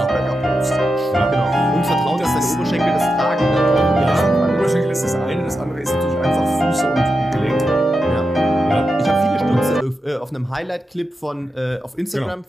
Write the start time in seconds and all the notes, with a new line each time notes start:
0.09 C2 C5 D#5
0.25 C5 D#5
0.43 G3 D#4 D5 F5
0.71 D#5
0.79 G4 C5
1.14 C2 D5 F5
1.32 G5
1.46 A#5
1.52 F3 G#3 D4 F5 G#5
1.88 G5 A#5
2.23 B1 G#5 B5
2.61 F3 G#3 D4
2.79 D#5 G5
3.00 F5 G#5
3.19 C5 D#5
3.38 C2 D#3 G3 D#4 G4 C5
3.56 A#4 D5
3.76 F1 F3 G#3 D4 D5 G5
3.96 F5
4.07 D#5
4.16 G1 F3 G3 B3 B4 D5
4.48 B4
4.58 C3 G3 C4 G4 B4
5.03 G2 G4 C5
5.47 C2
5.86 F2 G#4 C5
6.23 D#3 G#3 C4 D#5 G5
6.60 C5 F5
6.78 D5 F5
6.96 C2 D#5 G5
7.32 D#3 G3 C4
7.50 G#4 C5
7.67 A#4 D5
7.93 D#5
8.02 F2 G#4 C5
8.35 D#3 G#3 C4 D#5 G5
8.70 C5 F5
8.88 D5 F5
9.05 G2 D5 G5
9.39 D3 G#3 B3
9.56 G#4 C5
9.75 B4 D5